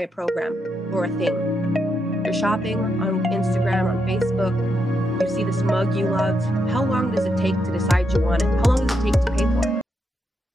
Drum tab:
HH |----------------|----------------|----------------|----------------|
CP |----------------|----------------|----------------|----------------|
SD |----------------|----------------|----------------|----------------|
BD |----------------|----------------|----------------|----------------|

HH |x---x-xxx-x-x-x-|
CP |--------x-------|
SD |-----------r----|
BD |o-----o---o-----|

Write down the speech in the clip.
a program or a thing? You're shopping on Instagram, on Facebook, you see this mug you love. How long does it take to decide you want it? How long does it take to pay for it?